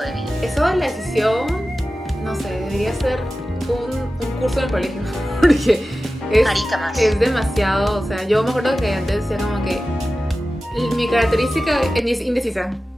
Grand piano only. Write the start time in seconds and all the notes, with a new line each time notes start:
Already playing: C#4 D#4 F4 G#4 B4
0.27 C#4 D#4 F4 G#4 B4
0.73 C4 D#4 F4 G4 A#4
1.79 D4 D#4 F4 G4 A#4
2.85 D4 D#4 F4 G4 A#4
3.00 C4 D#4 G4 G#4 A#4
4.21 B3 D4 F4 G#4 A#4
4.52 B3 D4 F4 G#4 A#4
5.13 B3 D4 F4 G#4 B4
6.21 C4 D4 D#4 G4 A#4
6.95 C4 D4 D#4 G4 C5
7.73 C4 D4 D#4 G4 A#4
8.64 B3 C#4 D#4 F4 G#4
9.38 B3 C#4 D#4 F4 G#4
9.70 F5
9.86 D#5
10.16 B4
11.07 A#3 D4 D#4 F4 G4
11.82 A#3 D4 D#4 F4 G4